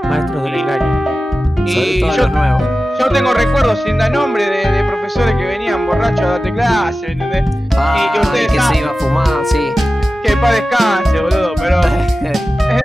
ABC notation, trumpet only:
X:1
M:5/4
L:1/8
Q:1/4=117
K:Ab
V:1 name="Trumpet"
F G6 z2 g | e2 d2 e2 A2 A2 | G A6 z3 | f2 d2 c2 B2 A2 |
d2 d2 e f3 z e |]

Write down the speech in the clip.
Maestros del Y- engaño. Sobre todo yo, los nuevos. Yo tengo recuerdos sin dar nombre de, de profesores que venían borrachos a darte clase, ¿me entendés? Ah, y, ustedes que se iba a fumar, sí. Que para descanse, boludo, pero. Eh,